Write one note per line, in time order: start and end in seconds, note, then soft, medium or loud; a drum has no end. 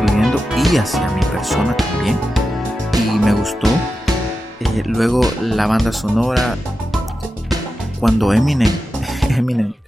0.00 2.34 C#3 medium
0.00 2.34 G#3 medium
0.00 0.70 B3 medium
0.00 4.62 B3 medium
0.00 0.71 D#4 medium
0.00 2.34 D#4 medium
0.00 0.71 F#4 medium
0.00 2.33 F#4 medium
0.00 0.71 G#4 loud
0.08 0.41 C#2 loud
0.08 0.19 C#4 loud
0.08 kick loud
0.08 closed hi-hat loud
0.22 0.34 B3 medium
0.22 0.34 F#4 medium
0.22 0.34 G#4 medium
0.22 0.34 B4 medium
0.22 muted clean electric guitar stroke soft
0.37 0.47 A3 medium
0.37 closed hi-hat medium
0.51 0.72 B1 medium
0.51 0.62 E3 medium
0.51 0.62 G#3 medium
0.51 0.62 B3 medium
0.51 0.62 E4 loud
0.51 closed hi-hat medium
0.65 muted clean electric guitar stroke soft
0.65 kick loud
0.65 snare loud
0.79 0.90 B3 medium
0.79 closed hi-hat soft
0.93 1.24 C#2 loud
0.93 1.05 F#3 medium
0.93 1.04 A3 loud
0.93 1.28 B3 medium
0.93 1.05 B3 medium
0.93 1.28 D#4 medium
0.93 1.05 D#4 medium
0.93 1.28 F#4 medium
0.93 1.05 F#4 medium
0.93 1.28 A#4 medium
0.93 closed hi-hat medium
1.08 closed hi-hat medium
1.22 1.44 B1 medium
1.22 muted clean electric guitar stroke soft
1.22 kick loud
1.22 closed hi-hat medium
1.36 1.47 B3 medium
1.36 closed hi-hat soft
1.49 1.73 D2 medium
1.49 1.62 A3 medium
1.49 1.76 B3 loud
1.49 1.61 C#4 medium
1.49 1.62 C#4 loud
1.49 1.76 D#4 medium
1.49 1.62 F4 medium
1.49 1.76 F#4 medium
1.49 1.77 G#4 loud
1.49 1.62 A4 medium
1.49 closed hi-hat medium
1.65 closed hi-hat medium
1.79 2.03 G#3 loud
1.79 2.02 B3 medium
1.79 2.02 D#4 loud
1.79 2.03 G#4 loud
1.79 muted clean electric guitar stroke soft
1.79 kick loud
1.79 snare loud
1.93 2.04 C#2 medium
1.93 2.19 B3 medium
1.93 2.19 D#4 medium
1.93 2.19 F#4 medium
1.93 2.20 G#4 medium
1.93 closed hi-hat soft
2.08 2.19 G#1 medium
2.08 2.19 B3 medium
2.08 closed hi-hat medium
2.22 2.33 A#1 loud
2.22 2.33 C#4 medium
2.22 closed hi-hat medium
2.36 2.69 B1 loud
2.36 4.63 A3 medium
2.36 2.47 B3 medium
2.36 2.88 C#4 medium
2.36 2.88 E4 medium
2.36 4.63 E4 medium
2.36 2.89 F#4 medium
2.36 2.89 A4 loud
2.36 kick loud
2.36 closed hi-hat loud
2.51 muted clean electric guitar stroke soft
2.65 2.76 A3 medium
2.65 closed hi-hat medium
2.79 3.01 A1 medium
2.79 closed hi-hat medium
2.93 muted clean electric guitar stroke soft
2.93 kick loud
2.93 snare loud
3.08 3.19 B3 medium
3.08 closed hi-hat soft
3.22 3.44 B1 loud
3.22 3.33 A3 loud
3.22 3.51 C#4 medium
3.22 3.51 E4 medium
3.22 3.51 F#4 medium
3.22 3.51 A4 medium
3.22 closed hi-hat medium
3.36 closed hi-hat medium
3.65 3.84 B1 loud
3.65 3.84 C#4 loud
3.65 3.84 E4 loud
3.65 3.84 F#4 loud
3.65 3.85 A4 loud
3.65 kick loud
3.65 snare loud
3.65 crash medium
4.07 4.28 B1 loud
4.07 4.27 C#4 loud
4.07 4.27 E4 medium
4.07 4.27 F#4 loud
4.07 4.28 A4 loud
4.07 kick loud
4.07 snare loud
4.07 crash medium
4.65 4.98 G1 loud
4.65 4.76 B3 medium
4.65 kick loud
4.65 closed hi-hat loud
4.80 muted clean electric guitar stroke soft
4.94 5.05 A3 medium
4.94 closed hi-hat medium
5.08 5.30 F#1 medium
5.08 closed hi-hat medium
5.22 muted clean electric guitar stroke soft
5.22 kick loud
5.22 snare loud
5.37 5.48 B3 medium
5.51 5.73 G1 loud
5.51 5.62 A3 medium
5.51 closed hi-hat medium
5.65 closed hi-hat soft
5.80 6.01 F1 loud
5.80 muted clean electric guitar stroke soft
5.80 kick loud
5.80 closed hi-hat medium
5.94 6.05 C4 medium
6.08 6.30 A1 medium
6.08 6.19 D4 medium
6.08 closed hi-hat medium
6.23 closed hi-hat soft
6.37 muted clean electric guitar stroke soft
6.37 kick loud
6.37 snare loud
6.51 6.62 G1 loud
6.65 6.76 G1 medium
6.65 6.76 C4 medium
6.65 closed hi-hat medium
6.79 6.90 F1 medium
6.79 6.90 D4 medium
6.79 closed hi-hat medium
6.94 7.26 E1 loud
6.94 7.05 E4 medium
6.94 kick loud
6.94 closed hi-hat medium
7.08 muted clean electric guitar stroke soft
7.22 7.33 A3 medium
7.22 closed hi-hat medium
7.37 7.58 E1 medium
7.37 closed hi-hat medium
7.51 muted clean electric guitar stroke soft
7.51 kick medium
7.51 snare loud
7.65 7.76 B3 medium
7.65 closed hi-hat soft
7.79 8.01 F#1 medium
7.79 7.90 A3 medium
7.79 closed hi-hat medium
7.93 closed hi-hat medium
8.08 muted clean electric guitar stroke soft
8.08 kick loud
8.08 closed hi-hat medium
8.22 8.33 E1 loud
8.22 8.33 B3 medium
8.36 8.59 E2 loud
8.36 8.48 D4 medium
8.36 closed hi-hat medium
8.51 closed hi-hat medium
8.65 8.76 E2 medium
8.65 muted clean electric guitar stroke soft
8.65 kick loud
8.65 snare loud
8.94 9.05 C#2 loud
8.94 9.05 B3 medium
8.94 closed hi-hat medium
9.08 9.19 B1 medium
9.08 9.19 C#4 medium
9.08 closed hi-hat medium
9.22 9.36 C#2 loud
9.22 9.33 C#4 medium
9.22 kick loud
9.22 closed hi-hat loud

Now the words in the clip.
viviendo y hacia mi persona también. Y me gustó. Eh, luego la banda sonora. Cuando Eminem, Eminem